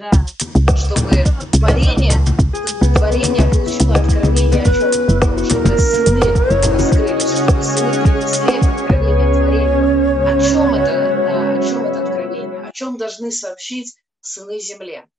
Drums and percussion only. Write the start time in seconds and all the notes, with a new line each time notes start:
0.12 kick, cabasa
0.27 cabasa
0.40 open hi-hat, muted conga, cabasa
0.55 cabasa
0.68 kick, snare, cabasa
0.84 cabasa
0.96 open hi-hat, muted conga, high conga, low conga, cabasa
1.13 muted conga, cabasa
1.26 kick, cabasa
1.40 high conga, cabasa
1.53 open hi-hat, cabasa
1.68 snare, muted conga, low conga, cabasa
1.82 kick, cabasa
1.98 cabasa
2.10 open hi-hat, low conga, cabasa
2.26 high conga, cabasa
2.39 kick, cabasa
2.55 cabasa
2.67 open hi-hat, cabasa
2.83 cabasa
2.95 kick, snare, cabasa
3.12 cabasa
3.23 open hi-hat, muted conga, high conga, cabasa
3.39 muted conga, cabasa
3.52 kick, cabasa
3.66 high conga, cabasa
3.80 open hi-hat, cabasa
3.95 snare, high conga, cabasa
4.09 kick, cabasa
4.23 high conga, cabasa
4.37 open hi-hat, cabasa
4.52 high conga, cabasa
4.65 kick, cabasa
4.80 cabasa
4.92 open hi-hat, muted conga, cabasa
5.09 cabasa
5.22 kick, snare, cabasa
5.38 cabasa
5.50 open hi-hat, muted conga, high conga, low conga, cabasa
5.66 muted conga, cabasa
5.78 kick, cabasa
5.93 high conga, cabasa
6.06 open hi-hat, cabasa
6.21 snare, muted conga, low conga, cabasa
6.35 kick, cabasa
6.50 cabasa
6.63 open hi-hat, low conga, cabasa
6.79 high conga, cabasa
6.92 kick, cabasa
7.07 cabasa
7.20 open hi-hat, cabasa
7.36 cabasa
7.48 kick, snare, cabasa
7.64 cabasa
7.77 open hi-hat, cabasa
7.93 cabasa
8.05 kick, cabasa
8.21 cabasa
8.33 open hi-hat, cabasa
8.48 snare, cabasa
8.61 kick, cabasa
8.78 cabasa
8.90 kick